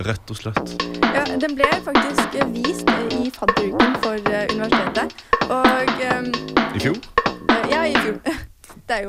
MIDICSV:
0, 0, Header, 1, 3, 480
1, 0, Start_track
1, 0, Tempo, 461538
1, 590, Time_signature, 4, 2, 24, 8
1, 9371, End_track
2, 0, Start_track
2, 0, Title_t, "Sub bass"
2, 0, Program_c, 0, 38
2, 588, Note_on_c, 0, 34, 100
2, 796, Note_off_c, 0, 34, 0
2, 828, Note_on_c, 0, 34, 81
2, 1282, Note_off_c, 0, 34, 0
2, 1308, Note_on_c, 0, 41, 88
2, 1433, Note_off_c, 0, 41, 0
2, 2181, Note_on_c, 0, 34, 78
2, 2364, Note_off_c, 0, 34, 0
2, 2423, Note_on_c, 0, 29, 98
2, 2494, Note_off_c, 0, 29, 0
2, 2509, Note_on_c, 0, 34, 99
2, 2717, Note_off_c, 0, 34, 0
2, 2750, Note_on_c, 0, 34, 83
2, 3203, Note_off_c, 0, 34, 0
2, 3228, Note_on_c, 0, 41, 90
2, 3353, Note_off_c, 0, 41, 0
2, 3711, Note_on_c, 0, 34, 106
2, 3863, Note_on_c, 0, 46, 87
2, 3878, Note_off_c, 0, 34, 0
2, 3934, Note_off_c, 0, 46, 0
2, 4430, Note_on_c, 0, 32, 102
2, 4637, Note_off_c, 0, 32, 0
2, 4671, Note_on_c, 0, 32, 86
2, 5124, Note_off_c, 0, 32, 0
2, 5151, Note_on_c, 0, 39, 92
2, 5274, Note_off_c, 0, 39, 0
2, 6023, Note_on_c, 0, 32, 78
2, 6205, Note_off_c, 0, 32, 0
2, 6262, Note_on_c, 0, 27, 97
2, 6333, Note_off_c, 0, 27, 0
2, 6349, Note_on_c, 0, 32, 100
2, 6556, Note_off_c, 0, 32, 0
2, 6589, Note_on_c, 0, 32, 84
2, 7043, Note_off_c, 0, 32, 0
2, 7069, Note_on_c, 0, 39, 93
2, 7193, Note_off_c, 0, 39, 0
2, 7701, Note_on_c, 0, 27, 94
2, 7773, Note_off_c, 0, 27, 0
2, 7941, Note_on_c, 0, 39, 98
2, 8243, Note_off_c, 0, 39, 0
2, 8269, Note_on_c, 0, 34, 96
2, 8493, Note_off_c, 0, 34, 0
2, 9371, End_track
3, 0, Start_track
3, 0, Title_t, "Drums"
3, 588, Note_on_c, 9, 36, 112
3, 589, Note_on_c, 9, 42, 63
3, 692, Note_off_c, 9, 36, 0
3, 693, Note_off_c, 9, 42, 0
3, 741, Note_on_c, 9, 42, 35
3, 828, Note_on_c, 9, 37, 31
3, 828, Note_on_c, 9, 46, 106
3, 845, Note_off_c, 9, 42, 0
3, 932, Note_off_c, 9, 37, 0
3, 932, Note_off_c, 9, 46, 0
3, 981, Note_on_c, 9, 42, 64
3, 1067, Note_on_c, 9, 38, 121
3, 1085, Note_off_c, 9, 42, 0
3, 1171, Note_off_c, 9, 38, 0
3, 1220, Note_on_c, 9, 36, 61
3, 1307, Note_on_c, 9, 46, 93
3, 1324, Note_off_c, 9, 36, 0
3, 1411, Note_off_c, 9, 46, 0
3, 1461, Note_on_c, 9, 42, 63
3, 1549, Note_off_c, 9, 42, 0
3, 1549, Note_on_c, 9, 42, 63
3, 1653, Note_off_c, 9, 42, 0
3, 1702, Note_on_c, 9, 37, 67
3, 1702, Note_on_c, 9, 42, 66
3, 1789, Note_on_c, 9, 36, 107
3, 1789, Note_on_c, 9, 46, 108
3, 1806, Note_off_c, 9, 37, 0
3, 1806, Note_off_c, 9, 42, 0
3, 1893, Note_off_c, 9, 36, 0
3, 1893, Note_off_c, 9, 46, 0
3, 2030, Note_on_c, 9, 38, 113
3, 2134, Note_off_c, 9, 38, 0
3, 2182, Note_on_c, 9, 42, 51
3, 2269, Note_on_c, 9, 37, 35
3, 2269, Note_on_c, 9, 38, 59
3, 2269, Note_on_c, 9, 46, 96
3, 2286, Note_off_c, 9, 42, 0
3, 2373, Note_off_c, 9, 37, 0
3, 2373, Note_off_c, 9, 38, 0
3, 2373, Note_off_c, 9, 46, 0
3, 2422, Note_on_c, 9, 42, 37
3, 2509, Note_off_c, 9, 42, 0
3, 2509, Note_on_c, 9, 36, 110
3, 2509, Note_on_c, 9, 42, 65
3, 2613, Note_off_c, 9, 36, 0
3, 2613, Note_off_c, 9, 42, 0
3, 2662, Note_on_c, 9, 42, 34
3, 2750, Note_on_c, 9, 37, 33
3, 2750, Note_on_c, 9, 46, 103
3, 2766, Note_off_c, 9, 42, 0
3, 2854, Note_off_c, 9, 37, 0
3, 2854, Note_off_c, 9, 46, 0
3, 2902, Note_on_c, 9, 42, 60
3, 2990, Note_on_c, 9, 38, 127
3, 3006, Note_off_c, 9, 42, 0
3, 3094, Note_off_c, 9, 38, 0
3, 3229, Note_on_c, 9, 46, 93
3, 3333, Note_off_c, 9, 46, 0
3, 3382, Note_on_c, 9, 42, 61
3, 3471, Note_off_c, 9, 42, 0
3, 3471, Note_on_c, 9, 42, 64
3, 3575, Note_off_c, 9, 42, 0
3, 3623, Note_on_c, 9, 37, 72
3, 3623, Note_on_c, 9, 42, 66
3, 3710, Note_on_c, 9, 36, 107
3, 3710, Note_on_c, 9, 46, 105
3, 3727, Note_off_c, 9, 37, 0
3, 3727, Note_off_c, 9, 42, 0
3, 3814, Note_off_c, 9, 36, 0
3, 3814, Note_off_c, 9, 46, 0
3, 3951, Note_on_c, 9, 38, 125
3, 4055, Note_off_c, 9, 38, 0
3, 4103, Note_on_c, 9, 36, 60
3, 4104, Note_on_c, 9, 42, 49
3, 4192, Note_on_c, 9, 37, 35
3, 4192, Note_on_c, 9, 46, 96
3, 4207, Note_off_c, 9, 36, 0
3, 4208, Note_off_c, 9, 42, 0
3, 4296, Note_off_c, 9, 37, 0
3, 4296, Note_off_c, 9, 46, 0
3, 4344, Note_on_c, 9, 42, 34
3, 4430, Note_on_c, 9, 36, 120
3, 4432, Note_off_c, 9, 42, 0
3, 4432, Note_on_c, 9, 42, 64
3, 4534, Note_off_c, 9, 36, 0
3, 4536, Note_off_c, 9, 42, 0
3, 4585, Note_on_c, 9, 42, 36
3, 4672, Note_on_c, 9, 37, 32
3, 4672, Note_on_c, 9, 46, 103
3, 4689, Note_off_c, 9, 42, 0
3, 4776, Note_off_c, 9, 37, 0
3, 4776, Note_off_c, 9, 46, 0
3, 4824, Note_on_c, 9, 42, 62
3, 4911, Note_on_c, 9, 38, 127
3, 4928, Note_off_c, 9, 42, 0
3, 5015, Note_off_c, 9, 38, 0
3, 5063, Note_on_c, 9, 36, 62
3, 5151, Note_on_c, 9, 46, 89
3, 5167, Note_off_c, 9, 36, 0
3, 5255, Note_off_c, 9, 46, 0
3, 5304, Note_on_c, 9, 42, 60
3, 5391, Note_off_c, 9, 42, 0
3, 5391, Note_on_c, 9, 42, 65
3, 5495, Note_off_c, 9, 42, 0
3, 5543, Note_on_c, 9, 37, 70
3, 5543, Note_on_c, 9, 42, 66
3, 5630, Note_on_c, 9, 36, 108
3, 5630, Note_on_c, 9, 46, 103
3, 5647, Note_off_c, 9, 37, 0
3, 5647, Note_off_c, 9, 42, 0
3, 5734, Note_off_c, 9, 36, 0
3, 5734, Note_off_c, 9, 46, 0
3, 5870, Note_on_c, 9, 38, 121
3, 5974, Note_off_c, 9, 38, 0
3, 6024, Note_on_c, 9, 42, 49
3, 6111, Note_on_c, 9, 37, 32
3, 6111, Note_on_c, 9, 38, 67
3, 6111, Note_on_c, 9, 46, 96
3, 6128, Note_off_c, 9, 42, 0
3, 6215, Note_off_c, 9, 37, 0
3, 6215, Note_off_c, 9, 38, 0
3, 6215, Note_off_c, 9, 46, 0
3, 6263, Note_on_c, 9, 42, 35
3, 6349, Note_on_c, 9, 36, 114
3, 6350, Note_off_c, 9, 42, 0
3, 6350, Note_on_c, 9, 42, 64
3, 6453, Note_off_c, 9, 36, 0
3, 6454, Note_off_c, 9, 42, 0
3, 6503, Note_on_c, 9, 42, 36
3, 6589, Note_on_c, 9, 37, 32
3, 6589, Note_on_c, 9, 46, 101
3, 6607, Note_off_c, 9, 42, 0
3, 6693, Note_off_c, 9, 37, 0
3, 6693, Note_off_c, 9, 46, 0
3, 6742, Note_on_c, 9, 42, 62
3, 6829, Note_on_c, 9, 38, 122
3, 6846, Note_off_c, 9, 42, 0
3, 6933, Note_off_c, 9, 38, 0
3, 7070, Note_on_c, 9, 46, 93
3, 7174, Note_off_c, 9, 46, 0
3, 7222, Note_on_c, 9, 42, 64
3, 7310, Note_off_c, 9, 42, 0
3, 7310, Note_on_c, 9, 42, 63
3, 7414, Note_off_c, 9, 42, 0
3, 7464, Note_on_c, 9, 37, 67
3, 7464, Note_on_c, 9, 42, 66
3, 7549, Note_on_c, 9, 36, 112
3, 7550, Note_on_c, 9, 46, 102
3, 7568, Note_off_c, 9, 37, 0
3, 7568, Note_off_c, 9, 42, 0
3, 7653, Note_off_c, 9, 36, 0
3, 7654, Note_off_c, 9, 46, 0
3, 7790, Note_on_c, 9, 38, 120
3, 7894, Note_off_c, 9, 38, 0
3, 7941, Note_on_c, 9, 36, 63
3, 7943, Note_on_c, 9, 42, 52
3, 8031, Note_on_c, 9, 37, 32
3, 8031, Note_on_c, 9, 46, 93
3, 8045, Note_off_c, 9, 36, 0
3, 8047, Note_off_c, 9, 42, 0
3, 8135, Note_off_c, 9, 37, 0
3, 8135, Note_off_c, 9, 46, 0
3, 8184, Note_on_c, 9, 42, 36
3, 8269, Note_on_c, 9, 38, 101
3, 8269, Note_on_c, 9, 43, 100
3, 8288, Note_off_c, 9, 42, 0
3, 8373, Note_off_c, 9, 38, 0
3, 8373, Note_off_c, 9, 43, 0
3, 9371, End_track
0, 0, End_of_file